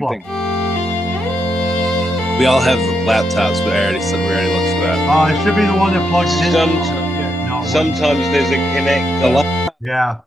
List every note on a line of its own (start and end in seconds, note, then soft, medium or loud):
0.25 3.98 F2 soft
0.25 1.22 A3 soft
0.25 0.77 G4 soft
0.25 1.21 F5 soft
0.76 1.26 F4 soft
1.25 2.17 A3 soft
1.25 2.20 C5 soft
1.25 2.17 F5 soft
2.18 3.09 A3 soft
2.18 2.65 A4 soft
2.18 3.09 F5 soft
2.64 3.11 A#4 soft
3.09 4.01 A3 soft
3.09 4.00 C5 soft
3.09 4.00 F5 soft
4.00 7.60 F2 soft
4.00 5.81 D4 soft
4.00 4.92 A#4 medium
4.00 5.80 F5 soft
4.94 5.39 A4 soft
5.38 5.86 G4 soft
5.85 7.66 D4 soft
5.85 7.20 F4 soft
5.85 7.61 F5 soft
7.63 9.68 F2 soft
7.63 8.51 C4 soft
7.63 8.50 F5 soft
8.07 8.53 A#4 soft
8.51 9.39 C4 soft
8.51 9.40 A4 soft
8.51 9.39 F5 soft
9.41 9.68 C4 soft
9.41 9.68 A4 medium
9.41 9.68 F5 soft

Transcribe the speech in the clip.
same, thing. We all have laptops. We already we already looked for that. Uh, it should be the one that plugs in. Somet- oh. No. Sometimes there's a connector Yeah.